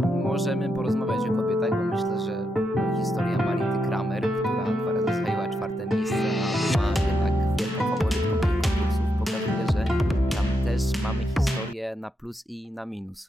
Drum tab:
SD |----------------|----------------|----------------|----------------|
BD |----------------|----------------|----------------|----------------|

SD |--o-----o----o--|--o-----o-------|--o-----o----o--|
BD |o-o---------o---|o-o---------o--o|o-o---------o---|